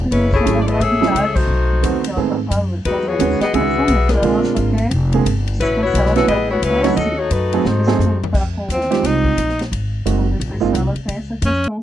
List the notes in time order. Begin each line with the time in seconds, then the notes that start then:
0.11 F#1 G#3 C#4 E4 B4, kick, ride
0.33 A3 E4 G#4 C#5, kick
0.46 G#1 F#3 A3 C#4 E4 G#4, kick, hi-hat pedal, ride
0.61 D5
0.68 B3 E4 G#4 D#5, ride
0.80 A1 C#4 G#4 A4 E5, kick, ride
1.01 F#3 A3 C#4 E4 G#4, snare
1.15 C#2, kick, hi-hat pedal, ride
1.35 A3 D#4 F#4 C5, kick, crash
1.47 B1
1.82 D#2 D#3 A3 B3 C4 F#4, kick, hi-hat pedal, ride
2.04 ride
2.17 G#2 D#3 A3 B3 C4 G#4, kick
2.50 F#2, kick, hi-hat pedal, ride
2.85 E2 G#3 D#4 F#4 B4, kick, ride
3.06 B3 F#4 G#4 C#5
3.19 D#2 D#3 G#3 B3 C#4 F#4, kick, hi-hat pedal, ride
3.40 B3 F#4 G#4 D#5, muted upright bass stroke, snare, ride
3.54 C#2 D#3 G#3 B3 C#4 F#4 G#4 E5, kick, ride
3.88 B1, kick, hi-hat pedal, ride
4.09 G#3 D4 F4 A#4, snare, ride
4.22 A#1 D3 G#3 A#3 C4 F4, kick, ride
4.44 snare
4.56 G#1, kick, hi-hat pedal, ride
4.78 ride
4.91 F1, kick, ride
5.12 D3 G#3 A#3 C4 G#4, ride
5.25 G1, kick, hi-hat pedal, ride
5.47 ride
5.60 A1 F#3 C#4 E4 B4, kick, ride
5.82 B3 E4 F#4 C#5
5.94 B1, kick, hi-hat pedal, ride
6.06 snare
6.15 E3 A3 B3 C#4 F#4 B4 E5, snare, ride
6.28 A1 B3 E4 G#4 D#5, kick, ride
6.50 B3 E4 F#4 C#5
6.62 C#2 F#3 C#4 E4 B4, kick, hi-hat pedal, ride
6.84 F#3 A3 B3 C#4 D#4 E4 F#4 C#5, snare, ride
6.96 D#2 C#4 F#4 A4 D#5, kick, ride
7.18 A3 D#4 F#4 C#5
7.31 F#2 A3 D#4 F#4 B4, kick, hi-hat pedal, ride
7.53 F#3 A3 C4 D#4 G#4, ride
7.65 G#2 A3 D#4 F#4 C5, snare
7.87 F#3 A3 C4 D#4 G#4, snare
7.99 F#2, floor tom, hi-hat pedal
8.24 floor tom
8.34 F2, kick, crash
8.69 D#2 C4, kick, hi-hat pedal, ride
8.81 snare
8.91 F3 G#3 C4 D#4 G4, snare, ride
9.03 C2 D#4, kick, snare, ride
9.24 kick
9.37 A#1, kick, hi-hat pedal, ride
9.49 snare
9.59 snare, ride
9.72 G#1, kick, ride
10.06 F#1 G#3 A#3 C4 D#4 F#4, kick, hi-hat pedal, ride
10.40 A#1, kick, ride
10.51 G#1
10.60 F#1 G#3 A#3 C4 D#4 F4
10.74 C2, kick, hi-hat pedal, ride
10.95 muted upright bass stroke, ride
11.08 C#2, kick, ride
11.42 F2 C#4, kick, hi-hat pedal, ride
11.64 ride